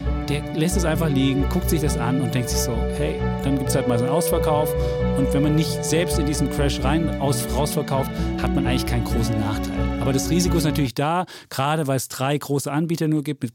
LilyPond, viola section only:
\new Staff \with { instrumentName = "Viola section" } { \time 4/4 \key b \minor \tempo 4 = 66 a'16 a'16 r16 a'16 a'16 fis'16 a'16 a'16 a'16 a'16 fis'16 a'16 a'16 fis'16 a'16 a'16 | a'16 a'16 r16 a'16 a'16 fis'16 a'16 a'16 a'16 a'16 fis'16 a'16 a'16 fis'16 a'16 a'16 | a'16 a'16 r16 a'16 a'16 fis'16 a'16 a'16 a'16 a'16 fis'16 a'16 a'16 fis'16 a'16 a'16 | }